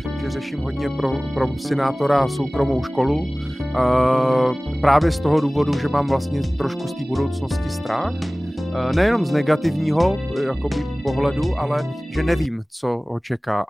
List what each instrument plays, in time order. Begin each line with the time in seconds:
0.03 analog synth bass D2, tonewheel organ F#3 B3 C#4 E4, grand piano D4
0.58 analog synth bass D2
0.77 grand piano C#4
1.11 analog synth bass D2, grand piano D4
1.65 analog synth bass D3
1.83 grand piano E4
2.18 analog synth bass D2, grand piano F#4
2.53 analog synth bass D2, grand piano E4
3.07 analog synth bass D2
3.60 analog synth bass D2, grand piano D4
4.13 analog synth bass D3
4.31 grand piano D4
4.66 analog synth bass D2
5.00 analog synth bass F2, tonewheel organ A3 B3 D4 E4, grand piano C4, kick, closed hi-hat
5.37 closed hi-hat
5.55 analog synth bass F2
5.73 grand piano B3, snare, closed hi-hat
6.08 analog synth bass F2, grand piano C4, snare, closed hi-hat
6.44 kick, closed hi-hat
6.62 analog synth bass F3
6.79 grand piano E4, closed hi-hat
7.15 analog synth bass F2, grand piano F4, closed hi-hat
7.51 analog synth bass F2, grand piano D4, kick, closed hi-hat
7.86 closed hi-hat
8.04 analog synth bass F2
8.22 snare, closed hi-hat
8.57 analog synth bass F2, grand piano C4, closed hi-hat
8.93 kick, closed hi-hat
9.11 analog synth bass F3
9.29 grand piano C4, closed hi-hat
9.65 analog synth bass G2, closed hi-hat
9.99 analog synth bass C2, tonewheel organ E3 A3 B3 D4, grand piano C4, kick, closed hi-hat
10.36 closed hi-hat
10.54 analog synth bass C2
10.72 grand piano B3, snare, closed hi-hat
11.07 analog synth bass C2, grand piano C4, closed hi-hat
11.43 kick, closed hi-hat
11.61 analog synth bass C3
11.78 grand piano E4, closed hi-hat
12.14 analog synth bass C2, grand piano F#4, closed hi-hat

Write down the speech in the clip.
že řeším hodně pro, pro senátora soukromou školu, Uh, právě z toho důvodu, že mám vlastně trošku z té budoucnosti strach, nejenom z negativního eh, jakoby, pohledu, ale že nevím, co ho čeká.